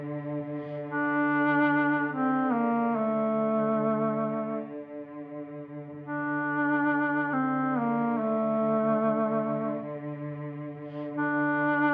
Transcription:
0.00 6.00 D3 soft
0.90 2.06 D4 loud
2.06 2.54 C4 medium
2.06 2.11 D4 medium
2.52 2.98 A#3 medium
2.96 4.68 A3 medium
6.01 11.94 D3 soft
6.01 7.35 D4 medium
7.33 7.80 C4 medium
7.78 8.21 A#3 medium
8.20 9.89 A3 medium
11.17 11.94 D4 loud

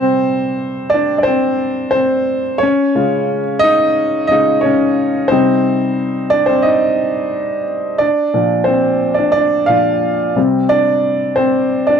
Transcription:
0.00 2.64 C3 soft
0.00 2.64 G3 soft
0.00 1.27 C4 medium
0.00 0.95 C5 medium
0.90 1.17 D5 loud
0.94 1.19 D4 medium
1.18 1.26 D5 medium
1.23 1.89 C5 medium
1.27 1.91 C4 medium
1.91 2.40 C5 medium
1.95 2.42 C4 medium
2.58 3.64 C#5 loud
2.63 3.60 C#4 medium
2.95 3.40 C#3 medium
2.95 3.40 G#3 medium
2.95 3.41 F4 medium
3.59 4.27 D#4 medium
3.59 4.26 D#5 loud
4.27 4.61 C#3 soft
4.27 4.61 G#3 soft
4.27 4.61 F4 medium
4.27 4.64 D#5 loud
4.32 4.63 D#4 medium
4.61 5.10 C#5 medium
4.65 5.12 C#4 medium
5.28 5.76 C3 medium
5.28 5.76 G3 soft
5.28 6.29 C4 medium
5.28 5.76 D#4 medium
5.28 6.34 C5 medium
6.30 6.49 D4 medium
6.30 6.47 D5 loud
6.46 6.65 C4 medium
6.46 6.65 C5 medium
6.62 7.63 D#4 medium
6.62 7.61 D#5 medium
7.98 8.33 D4 medium
7.98 8.63 D5 medium
8.34 8.79 A#2 medium
8.34 8.79 F3 soft
8.34 8.79 D4 medium
8.64 9.15 C4 medium
8.64 9.19 C5 medium
9.14 9.30 D5 medium
9.19 9.35 D4 medium
9.32 9.40 D5 loud
9.36 9.44 D4 medium
9.66 9.99 A#2 soft
9.66 10.00 F3 soft
9.66 10.00 D4 medium
9.66 10.33 F4 medium
9.66 10.31 F5 medium
10.36 10.81 C3 soft
10.36 10.82 G3 soft
10.36 10.82 C4 medium
10.69 11.34 D4 medium
10.69 11.33 D5 loud
11.36 11.85 C4 medium
11.36 11.89 C5 medium
11.87 11.99 D4 medium
11.87 11.99 D5 medium

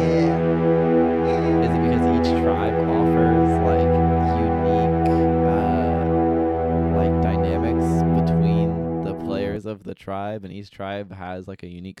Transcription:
0.00 8.20 E2 medium
0.00 8.19 E3 medium
0.00 9.57 E4 medium
0.00 9.57 B4 medium
0.00 9.57 F#5 medium
0.00 9.57 G5 medium
8.20 9.57 E2 medium
8.20 9.57 E3 medium

